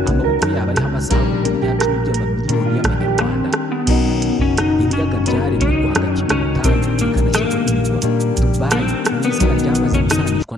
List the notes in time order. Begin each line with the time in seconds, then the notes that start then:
Already playing: D#3 F#3 C#4 D#4
0.07 C#2, kick, closed hi-hat
0.24 A#4
0.42 F#2, cross-stick, closed hi-hat
0.76 C#2, cross-stick, closed hi-hat
1.10 A#1 A#2 D#3 G3 A#3 D4 A#4, kick, closed hi-hat
1.45 G3 A#3 D4, closed hi-hat
1.62 A#1 G4
1.79 A#4, cross-stick, closed hi-hat
2.13 A#4, closed hi-hat
2.48 A#2 D#3 G3 A#3, closed hi-hat
2.53 D4
2.65 F4
2.84 A#1, kick, cross-stick, closed hi-hat
3.00 G4
3.18 C4, cross-stick, closed hi-hat
3.53 cross-stick, closed hi-hat
3.72 B3
3.86 B1 B2 D#3 F#3 C#4 D#4, kick, closed hi-hat, crash
4.22 closed hi-hat
4.39 F#1 C#4, kick
4.57 D#4, cross-stick, closed hi-hat
4.91 C#4, closed hi-hat
5.25 D#3 F#3 B3 C#4 D#4, closed hi-hat
5.61 C#2 D#4, kick, closed hi-hat
5.95 F#2 D#3 F#3 C#4 D#4, cross-stick, closed hi-hat
6.15 C#4
6.29 C#2 C#4, cross-stick, closed hi-hat
6.63 A#1 A#2 D#3 G3 A#3 C4, kick, closed hi-hat, shaker
6.67 D4
6.83 shaker
6.99 A#3, closed hi-hat, shaker
7.15 A#1, kick, shaker
7.34 A#3, cross-stick, closed hi-hat, shaker
7.51 shaker
7.68 A#1, closed hi-hat, shaker
7.85 shaker
8.02 A#2 D#3 G3 A#3 D4, closed hi-hat, shaker
8.20 shaker
8.37 A#1, kick, closed hi-hat, shaker
8.54 shaker
8.71 D#3 G3 A#3 C4 D4, cross-stick, closed hi-hat, shaker
8.88 shaker
9.05 cross-stick, closed hi-hat, shaker
9.23 B3, shaker
9.40 B1 B2 D#3 F#3 C#4 D#4, kick, closed hi-hat, shaker
9.59 shaker
9.75 closed hi-hat, shaker
9.92 F#1 C#4, kick, shaker
10.10 D#4, cross-stick, closed hi-hat, shaker
10.27 shaker